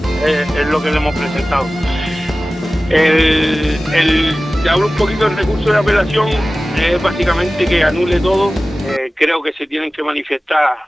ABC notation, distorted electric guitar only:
X:1
M:4/4
L:1/8
Q:1/4=134
K:D
V:1 name="Distorted electric guitar"
[A,=C=FA] z [A,CFA] z2 [A,CFA] z2 | [A,=C=FA] z [A,CFA] z2 [A,CFA] z2 | z8 | z8 |
z8 |]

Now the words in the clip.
es, lo que le hemos presentado. El, el, te hablo un poquito del recurso de apelación, es básicamente que anule todo, eh, creo que se tienen que manifestar